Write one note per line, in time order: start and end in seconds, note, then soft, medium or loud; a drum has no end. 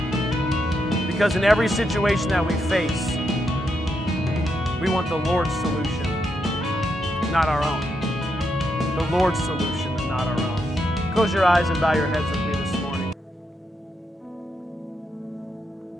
0.00 1.28 B2 medium
0.00 0.30 F#3 medium
0.00 1.28 A3 medium
0.00 0.13 B3 medium
0.00 0.33 B3 medium
0.00 1.28 D#4 medium
0.00 0.32 F#4 medium
0.00 0.12 G#4 medium
0.00 0.14 G#4 medium
0.00 0.33 A4 medium
0.12 0.30 B1 loud
0.12 0.31 D#4 medium
0.12 0.31 A4 medium
0.12 0.33 A4 medium
0.12 snare medium
0.12 ride medium
0.32 0.49 C#2 loud
0.32 0.71 F#3 medium
0.32 0.73 B3 medium
0.32 0.52 D#4 medium
0.32 0.72 F#4 medium
0.32 0.73 A4 medium
0.32 1.11 B4 loud
0.32 0.51 B4 medium
0.32 kick loud
0.32 ride soft
0.51 0.69 D#2 loud
0.51 0.72 F#4 medium
0.51 0.71 C#5 medium
0.51 kick medium
0.51 ride medium
0.72 0.89 B1 medium
0.72 0.90 F#3 medium
0.72 0.91 B3 medium
0.72 0.90 D#4 medium
0.72 0.92 F#4 medium
0.72 0.92 A4 medium
0.72 0.91 B4 medium
0.72 kick loud
0.72 ride medium
0.91 1.08 F#2 loud
0.91 1.09 F#3 medium
0.91 1.10 B3 medium
0.91 1.29 D#4 medium
0.91 1.11 F#4 medium
0.91 1.28 A4 medium
0.91 1.12 A4 medium
0.91 snare loud
0.91 ride medium
1.10 1.28 A1 loud
1.10 1.31 F#3 medium
1.10 1.30 B3 medium
1.10 1.31 F#4 medium
1.10 1.32 A4 medium
1.10 open hi-hat medium
1.10 ride medium
1.30 1.64 B1 loud
1.30 1.50 B2 medium
1.30 1.51 E3 medium
1.30 4.44 E3 medium
1.30 1.50 G#3 medium
1.30 1.48 G#3 medium
1.30 4.44 G#3 medium
1.30 1.49 B3 medium
1.30 1.50 D#4 loud
1.30 4.44 D#4 medium
1.30 1.50 D#4 loud
1.30 1.51 G#4 loud
1.30 kick loud
1.30 hi-hat pedal medium
1.30 ride medium
1.50 1.88 G#3 medium
1.50 1.71 G#3 medium
1.50 1.90 B3 medium
1.50 1.90 D#4 medium
1.50 1.70 E4 medium
1.50 1.91 G#4 medium
1.50 kick medium
1.50 ride medium
1.70 1.87 C#2 medium
1.70 1.91 B3 medium
1.70 1.90 G#4 medium
1.70 snare loud
1.70 ride medium
1.89 2.07 C#2 medium
1.89 2.28 G#3 medium
1.89 2.30 B3 medium
1.89 2.30 D#4 medium
1.89 2.10 D#4 medium
1.89 2.31 G#4 medium
1.89 2.10 B4 medium
1.89 kick loud
1.89 ride medium
2.09 2.26 B1 medium
2.09 2.30 E4 medium
2.09 2.30 C#5 medium
2.09 kick medium
2.09 ride medium
2.29 2.46 E2 medium
2.29 2.47 G#3 medium
2.29 2.48 B3 medium
2.29 2.49 D#4 medium
2.29 2.67 D#4 medium
2.29 2.50 G#4 medium
2.29 2.67 B4 medium
2.29 kick loud
2.29 ride medium
2.49 2.66 D#2 loud
2.49 2.67 G#3 medium
2.49 2.69 B3 medium
2.49 2.69 D#4 medium
2.49 2.70 G#4 medium
2.49 snare loud
2.49 ride medium
2.69 2.86 A1 loud
2.69 2.89 G#3 medium
2.69 2.89 B3 medium
2.69 2.89 D#4 medium
2.69 2.89 G#4 medium
2.69 open hi-hat medium
2.69 ride medium
2.89 3.22 B1 loud
2.89 3.08 B2 medium
2.89 3.09 E3 medium
2.89 3.07 G#3 medium
2.89 3.08 B3 loud
2.89 3.09 B3 medium
2.89 3.09 D#4 medium
2.89 3.09 F#4 loud
2.89 3.09 G#4 loud
2.89 kick loud
2.89 hi-hat pedal medium
2.89 ride medium
3.08 3.47 G#3 medium
3.08 3.48 B3 medium
3.08 3.28 B3 medium
3.08 3.48 D#4 medium
3.08 3.27 G#4 medium
3.08 3.49 G#4 medium
3.08 kick loud
3.08 ride medium
3.28 3.45 B1 medium
3.28 3.48 B3 medium
3.28 3.47 G#4 medium
3.28 snare loud
3.28 ride medium
3.48 3.68 C#2 medium
3.48 3.86 G#3 medium
3.48 3.68 A3 medium
3.48 3.88 B3 medium
3.48 3.88 D#4 medium
3.48 3.68 F#4 medium
3.48 3.88 G#4 medium
3.48 kick loud
3.48 ride soft
3.67 3.87 D#2 loud
3.67 3.88 B3 medium
3.67 3.87 G#4 medium
3.67 kick medium
3.67 ride medium
3.87 4.04 B1 medium
3.87 4.05 G#3 medium
3.87 4.07 G#3 medium
3.87 4.06 B3 medium
3.87 4.07 D#4 medium
3.87 4.07 E4 medium
3.87 4.08 G#4 medium
3.87 kick loud
3.87 ride medium
4.07 4.24 F#2 loud
4.07 4.25 G#3 medium
4.07 4.45 G#3 medium
4.07 4.26 B3 medium
4.07 4.44 D#4 medium
4.07 4.27 D#4 medium
4.07 4.27 G#4 medium
4.07 snare medium
4.17 high tom medium
4.26 4.44 D#2 medium
4.26 4.46 G#3 medium
4.26 4.46 B3 medium
4.26 4.47 D#4 medium
4.26 4.47 G#4 medium
4.26 mid tom medium
4.36 floor tom medium
4.46 4.80 E1 loud
4.46 5.06 E3 medium
4.46 5.05 F#3 medium
4.46 5.05 B3 medium
4.46 4.67 B3 medium
4.46 4.65 E4 loud
4.46 5.06 E4 medium
4.46 4.83 F#4 medium
4.46 5.07 B4 medium
4.46 kick loud
4.46 closed hi-hat medium
4.66 4.86 A3 medium
4.66 4.86 F#4 medium
4.66 kick medium
4.66 closed hi-hat medium
4.86 5.03 F#1 medium
4.86 5.05 E4 medium
4.86 5.23 F#4 medium
4.86 5.05 A4 medium
4.86 snare loud
4.86 closed hi-hat medium
5.05 5.23 F#1 medium
5.05 5.44 F#3 medium
5.05 5.45 B3 medium
5.05 5.26 D#4 medium
5.05 5.46 E4 medium
5.05 5.25 B4 medium
5.05 5.46 B4 medium
5.05 closed hi-hat medium
5.25 5.42 E1 medium
5.25 5.45 E4 medium
5.25 5.81 F#4 medium
5.25 5.44 C#5 medium
5.25 kick medium
5.25 closed hi-hat medium
5.45 5.62 A1 medium
5.45 5.64 F#3 medium
5.45 5.65 B3 medium
5.45 5.83 D#4 medium
5.45 5.66 E4 medium
5.45 5.82 B4 medium
5.45 5.66 B4 medium
5.45 kick medium
5.45 closed hi-hat medium
5.65 5.84 G#1 medium
5.65 5.83 F#3 medium
5.65 5.84 B3 medium
5.65 5.85 E4 medium
5.65 5.86 B4 medium
5.65 snare loud
5.65 closed hi-hat medium
5.84 6.01 E1 medium
5.84 6.03 F#3 medium
5.84 6.04 B3 medium
5.84 6.05 B3 medium
5.84 6.05 E4 medium
5.84 6.04 G#4 medium
5.84 6.06 B4 medium
5.84 kick medium
5.84 open hi-hat medium
6.04 6.38 F#1 loud
6.04 6.62 F#3 medium
6.04 6.25 A3 medium
6.04 6.64 C#4 medium
6.04 6.24 F#4 medium
6.04 6.64 F#4 medium
6.04 6.27 A4 loud
6.04 6.64 A4 medium
6.04 kick loud
6.04 closed hi-hat medium
6.24 6.44 B3 medium
6.24 6.43 G#4 medium
6.24 6.46 G#4 medium
6.24 kick medium
6.24 closed hi-hat medium
6.43 6.61 F#1 medium
6.43 6.64 C#4 medium
6.43 6.63 A4 medium
6.43 6.65 A4 loud
6.43 snare loud
6.43 closed hi-hat medium
6.63 6.81 G#1 medium
6.63 7.01 F#3 medium
6.63 7.03 C#4 medium
6.63 6.83 D#4 medium
6.63 7.03 F#4 medium
6.63 7.04 A4 medium
6.63 6.82 B4 medium
6.63 7.42 C#5 loud
6.63 closed hi-hat medium
6.83 7.00 A1 medium
6.83 7.03 F#4 medium
6.83 7.02 C#5 medium
6.83 kick medium
6.83 closed hi-hat medium
7.02 7.20 F#1 medium
7.02 7.21 F#3 medium
7.02 7.21 C#4 medium
7.02 7.22 C#4 medium
7.02 7.23 F#4 medium
7.02 7.22 A4 medium
7.02 7.24 A4 medium
7.02 closed hi-hat medium
7.22 7.40 C#2 medium
7.22 7.42 F#3 medium
7.22 7.60 C#4 medium
7.22 7.42 C#4 medium
7.22 7.43 F#4 medium
7.22 7.59 G#4 medium
7.22 7.44 A4 medium
7.22 snare loud
7.22 closed hi-hat medium
7.42 7.93 C#2 medium
7.42 7.62 G#3 medium
7.42 7.62 C#4 medium
7.42 7.63 E4 medium
7.42 7.63 G#4 medium
7.42 kick loud
7.42 open hi-hat medium
7.62 8.22 C#3 medium
7.62 7.82 G#3 medium
7.62 8.20 G#3 medium
7.62 8.20 C#4 medium
7.62 7.82 E4 medium
7.62 8.21 E4 medium
7.62 7.99 G#4 loud
7.62 8.23 G#4 medium
7.62 closed hi-hat medium
7.82 8.02 A3 medium
7.82 8.01 F#4 medium
7.82 kick medium
7.82 closed hi-hat medium
8.01 8.22 B1 medium
8.01 8.22 C#4 medium
8.01 8.42 G#4 medium
8.01 8.21 G#4 medium
8.01 snare loud
8.01 closed hi-hat medium
8.20 8.38 C#2 medium
8.20 8.60 G#3 medium
8.20 8.60 C#4 medium
8.20 8.41 D#4 medium
8.20 8.61 E4 medium
8.20 8.63 G#4 medium
8.20 8.40 B4 medium
8.20 closed hi-hat medium
8.40 8.58 C#2 loud
8.40 8.60 E4 medium
8.40 9.00 C#5 loud
8.40 8.60 C#5 medium
8.40 kick medium
8.40 closed hi-hat medium
8.60 8.78 B1 medium
8.60 8.79 G#3 medium
8.60 8.80 C#4 medium
8.60 8.98 D#4 medium
8.60 8.81 E4 medium
8.60 8.82 G#4 medium
8.60 8.98 B4 medium
8.60 kick medium
8.60 closed hi-hat medium
8.80 8.97 C#2 loud
8.80 8.99 G#3 medium
8.80 9.00 C#4 medium
8.80 9.00 E4 medium
8.80 9.01 G#4 medium
8.80 snare loud
8.80 closed hi-hat medium
9.00 9.17 F#1 medium
9.00 9.20 G#3 medium
9.00 9.20 B3 medium
9.00 9.20 C#4 medium
9.00 9.20 E4 medium
9.00 9.20 G#4 medium
9.00 9.76 B4 loud
9.00 kick medium
9.00 open hi-hat medium
9.19 9.53 G#1 loud
9.19 9.79 G#2 medium
9.19 9.79 D#3 medium
9.19 9.77 F#3 medium
9.19 9.78 B3 medium
9.19 9.39 B3 medium
9.19 9.78 D#4 medium
9.19 9.39 F#4 medium
9.19 9.79 G#4 medium
9.19 kick loud
9.19 closed hi-hat loud
9.39 9.60 B3 medium
9.39 9.59 G#4 medium
9.39 kick medium
9.39 closed hi-hat medium
9.59 9.76 F#1 medium
9.59 9.79 D#4 medium
9.59 9.78 A4 medium
9.59 snare medium
9.59 closed hi-hat medium
9.78 9.96 F#1 medium
9.78 10.17 F#3 medium
9.78 10.18 B3 medium
9.78 10.18 D#4 medium
9.78 9.99 D#4 medium
9.78 10.19 G#4 medium
9.78 9.98 B4 medium
9.78 closed hi-hat medium
9.98 10.15 G#1 medium
9.98 10.19 F#4 medium
9.98 10.18 C#5 medium
9.98 kick medium
9.98 closed hi-hat medium
10.17 10.35 B1 medium
10.17 10.35 F#3 medium
10.17 10.36 B3 medium
10.17 10.38 D#4 medium
10.17 10.37 D#4 medium
10.17 10.38 G#4 medium
10.17 10.37 B4 medium
10.17 closed hi-hat medium
10.36 10.54 G#1 loud
10.36 10.56 F#3 medium
10.36 10.57 B3 medium
10.36 10.75 B3 medium
10.36 10.58 D#4 medium
10.36 10.75 G#4 medium
10.36 10.58 G#4 medium
10.36 snare loud
10.36 closed hi-hat medium
10.57 10.74 F#1 medium
10.57 10.76 F#3 medium
10.57 10.77 B3 medium
10.57 10.78 D#4 medium
10.57 10.78 G#4 medium
10.57 kick medium
10.57 open hi-hat medium
10.77 11.11 E2 loud
10.77 11.36 E3 medium
10.77 11.35 F#3 medium
10.77 10.96 B3 medium
10.77 11.36 B3 medium
10.77 10.97 E4 medium
10.77 11.36 E4 medium
10.77 11.15 E4 medium
10.77 11.37 B4 medium
10.77 kick loud
10.77 closed hi-hat medium
10.97 11.17 A3 medium
10.97 11.17 F#4 medium
10.97 kick medium
10.97 closed hi-hat medium
11.16 11.33 F#2 medium
11.16 11.36 E4 medium
11.16 11.54 E4 medium
11.16 11.35 A4 medium
11.16 snare loud
11.16 closed hi-hat medium
11.36 11.53 F#2 medium
11.36 11.74 F#3 medium
11.36 11.75 B3 medium
11.36 11.56 D#4 medium
11.36 11.76 E4 medium
11.36 11.54 B4 medium
11.36 11.77 B4 medium
11.36 closed hi-hat medium
11.55 11.73 E2 medium
11.55 11.75 E4 medium
11.55 12.17 B4 loud
11.55 11.74 C#5 medium
11.55 kick medium
11.55 closed hi-hat medium
11.75 11.92 A2 medium
11.75 11.93 F#3 medium
11.75 11.95 B3 medium
11.75 12.13 D#4 medium
11.75 11.95 E4 medium
11.75 12.12 B4 medium
11.75 11.96 B4 medium
11.75 kick medium
11.75 closed hi-hat medium
11.94 12.12 G#2 medium
11.94 12.13 F#3 medium
11.94 12.14 B3 medium
11.94 12.15 E4 medium
11.94 12.15 B4 medium
11.94 snare loud
11.94 closed hi-hat medium
12.14 12.32 E2 medium
12.14 12.32 F#3 medium
12.14 12.33 B3 medium
12.14 12.34 B3 medium
12.14 12.34 E4 medium
12.14 12.35 G#4 medium
12.14 12.35 B4 medium
12.14 12.94 C#5 loud
12.14 kick medium
12.14 open hi-hat medium
12.33 12.81 F#2 loud
12.33 12.91 F#3 medium
12.33 12.55 A3 medium
12.33 12.93 C#4 medium
12.33 12.54 F#4 loud
12.33 12.93 F#4 medium
12.33 12.94 A4 medium
12.33 kick loud
12.33 closed hi-hat medium
12.54 12.74 B3 medium
12.54 12.73 G#4 medium
12.54 kick loud
12.54 closed hi-hat medium
12.73 12.94 C#4 medium
12.73 12.93 A4 medium
12.73 snare loud
12.73 closed hi-hat medium
12.92 13.10 F#2 loud
12.92 13.13 F#3 medium
12.92 13.13 C#4 medium
12.92 13.13 D#4 medium
12.92 13.13 F#4 medium
12.92 13.13 A4 medium
12.92 13.12 B4 medium
12.92 closed hi-hat medium